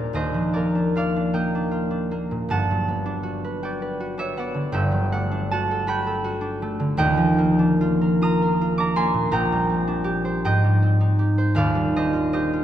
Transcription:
Already playing: D#1 D#2 A#2 G3 A#3 D4 G#4 A#4 D5 D#5
0.13 D#1 D#2 C5 D#5
0.34 F3
0.53 A#3 A#4 D5
0.75 D4
0.95 F4 D5 F5
1.16 D4
1.33 A#3 D#5 G5
1.55 D4
1.71 F4
1.91 D4
2.11 A#3
2.31 A#2
2.48 G1 G2 F#5 A5
2.71 F#3
2.88 B3
3.06 D4
3.23 F#4
3.44 B4
3.63 F#4 D5 G5
3.82 B4
4.00 F#4
4.18 D4 C#5 E5
4.37 B3 D5 F#5
4.54 D3
4.72 G1 G2 E5 G5
4.92 F#3
5.12 A3 D5 F#5
5.31 D4
5.51 F#4 F#5 A5
5.71 A4
5.87 F#4 G5 B5
6.06 A4
6.24 F#4
6.41 D4
6.62 A3
6.80 D3
6.97 D#1 D#2 D#5 G5
7.17 F3
7.38 A#3
7.59 D4
7.81 F4
8.01 A#4
8.22 F4 A#5 D#6
8.42 A#4
8.61 F4
8.78 D4 A#5 D6
8.96 A#3 G#5 C6
9.14 A#2
9.31 A#1 A#2 G5 A#5
9.52 G3
9.70 C4
9.88 D4
10.04 G4
10.25 C5
10.45 G#2 D#5 G5
10.64 G3
10.82 C4
11.01 D#4
11.19 G4
11.38 C5
11.55 D#1 D#2 D5 F5
11.75 G3
11.96 D4 C5 D#5
12.13 F4
12.33 G4 C5 D#5
12.53 F4

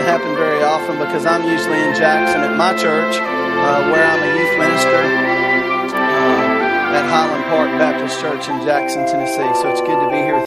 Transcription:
Already playing: E1 E2 A#3 G4 C5 E5
0.13 C5
0.36 D5
0.58 F1 F2 A3 F4 A4 C5
1.02 F5
1.25 A4 A5
1.47 A5
1.69 A#5
1.91 A1 A2 F4 A5
2.14 G5
2.36 F5
2.59 C5 E5
3.25 F1 F2 A3 F4 A4 C5 D5
3.70 F5
3.92 G1 G2 G3 G4 B4 A5
4.15 A5
4.37 B5
4.59 C2 C3 E4 C5 E5
5.03 A5
5.26 F4 G4 B5
5.48 B5
5.70 D6
5.93 C2 C3 G3 E4 G4 A4 D5
6.27 A3
6.39 E5
6.61 G1 G2 B3 F4 G4 G5
6.85 F5
7.08 E5
7.21 D5
7.31 C2 C3 C4 E4 G4 C5
8.02 G4
8.27 F4
8.50 E4 A5
8.73 C3 E4 C5 G5
8.97 F5
9.20 G5
9.42 B2 F4 D5 A5
9.64 G5
9.87 A5
10.10 C3 E4 C5 G5
10.32 A5

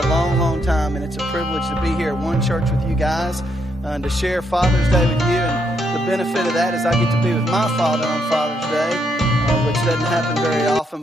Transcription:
0.02 C2 G4, darbuka dum
0.32 darbuka dum
0.61 C2
1.19 C4
1.76 C2, darbuka tek
2.33 C2, darbuka dum
2.62 darbuka dum
2.90 C2, darbuka ka
3.05 darbuka ka
3.19 darbuka tek
3.33 darbuka ka
3.47 darbuka ka
3.76 darbuka ka
3.91 darbuka ka
4.03 C2, darbuka tek
4.62 A#1 A#2 D4, riq, darbuka dum
4.90 A#2 D#4, riq, darbuka dum
5.20 F4
5.49 riq, darbuka tek
5.63 darbuka ka
5.78 G4, riq
6.34 F4, riq, darbuka tek
6.45 G4
6.50 F4
6.91 A#2 D4, riq, darbuka dum
7.22 riq
7.47 C4
7.54 C4
7.62 C4
7.68 C4
7.78 C4, riq
7.86 C4
7.93 C4, darbuka ka
8.03 D4
8.08 riq
8.32 C4
8.62 D4, riq, darbuka tek
8.91 D4
9.19 A#1 A#2 D4, riq, darbuka dum
9.48 A#2 D#4, riq, darbuka dum
9.75 F4
9.83 F4
9.91 F4
10.00 F4
10.06 F4, riq, darbuka tek
10.16 F4, darbuka ka
10.23 F4
10.36 G4, riq
10.45 G4
10.52 G4
10.60 G4
10.68 G4
10.75 G4

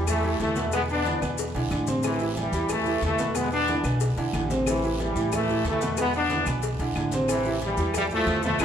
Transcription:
Already playing: E2 E3 E4 G4
0.07 E3 A3, cowbell, high conga, low conga, low agogo, long guiro, claves, maracas
0.23 E3 E4 G4, high conga, maracas
0.39 E2 E3 A3, cowbell, high conga, low timbale, low agogo, short guiro, maracas
0.56 B2 B3 B4, cowbell, high conga, short guiro, maracas
0.72 B2 G#3 B3 B4, cowbell, high conga, low agogo, long guiro, claves, maracas
0.89 B3 D4, high conga, low agogo, maracas
1.05 D3 D4 E4, cowbell, high conga, low agogo, short guiro, maracas
1.21 E2 B2 B3 B4, high conga, low agogo, short guiro, claves, maracas
1.38 cowbell, high conga, long guiro, maracas
1.54 B1 D3 D4 E4, cowbell, low agogo, maracas
1.70 A1 D3 D4 E4, cowbell, high conga, low agogo, short guiro, claves, maracas
1.87 C3 C4 C5, cowbell, high conga, short guiro, maracas
2.03 C3 E3, cowbell, high conga, low agogo, long guiro, claves, maracas
2.20 E3 E4 G4, high conga, maracas
2.36 E3 G3, cowbell, high conga, low agogo, short guiro, maracas
2.52 E2 E3 E4 G4, high conga, short guiro, maracas
2.69 E3 A3, cowbell, high conga, low conga, low agogo, long guiro, claves, maracas
2.86 E3 E4 G4, high conga, maracas
3.02 E2 E3 A3, cowbell, high conga, low timbale, low agogo, short guiro, maracas
3.18 B2 B3 B4, cowbell, high conga, short guiro, maracas
3.34 B2 G#3 B3 B4, cowbell, high conga, low agogo, long guiro, claves, maracas
3.51 B3 D4, high conga, low agogo, maracas
3.68 D3 D4 E4, cowbell, high conga, low agogo, short guiro, maracas
3.84 B1 B2 B3 B4, high conga, low agogo, short guiro, claves, maracas
4.00 cowbell, long guiro, maracas
4.16 B1 D3 D4 E4, cowbell, high conga, low agogo, maracas
4.33 A1 D3 D4 E4, cowbell, high conga, low agogo, short guiro, claves, maracas
4.50 C3 C4 C5, cowbell, high conga, short guiro, maracas
4.66 C3 E3, cowbell, high conga, low agogo, long guiro, claves, maracas
4.83 E3 E4 G4, high conga, maracas
4.99 E3 G3, cowbell, high conga, low agogo, short guiro, maracas
5.15 A2 E3 E4 G4, high conga, short guiro, maracas
5.32 E3 A3, cowbell, high conga, low conga, low agogo, long guiro, claves, maracas
5.49 E3 E4 G4, high conga, low conga, maracas
5.64 E2 E3 A3, cowbell, high conga, low agogo, short guiro, maracas
5.81 B2 B3 B4, cowbell, high conga, short guiro, maracas
5.97 B2 G#3 B3 B4, cowbell, high conga, low agogo, long guiro, claves, maracas
6.13 B3 D4, high conga, low agogo, maracas
6.30 D3 D4 E4, cowbell, high conga, low agogo, short guiro, maracas
6.46 B1 B2 B3 B4, high conga, low agogo, short guiro, claves, maracas
6.62 cowbell, high conga, long guiro, maracas
6.79 B1 D3 D4 E4, cowbell, low agogo, maracas
6.95 A1 D3 D4 E4, cowbell, high conga, low timbale, low agogo, short guiro, claves, maracas
7.11 C3 C4 C5, cowbell, high conga, short guiro, maracas
7.28 C3 E3, cowbell, high conga, low agogo, long guiro, claves, maracas
7.45 E3 E4 G4, high conga, maracas
7.61 E3 G3, cowbell, high conga, low agogo, short guiro, maracas
7.77 E2 E3 E4 G4, high conga, short guiro, maracas
7.94 E3 G3, cowbell, high conga, low conga, low agogo, long guiro, claves, maracas
8.10 F3 G3 A3 E4 G4, high conga, low conga, maracas
8.26 E2, cowbell, high conga, low agogo, short guiro, maracas
8.43 B2 F3 A3 B3 B4, cowbell, high conga, short guiro, maracas
8.59 E2 E3 G#3 B3 D4 E4, cowbell, high conga, high timbale, long guiro, claves, maracas

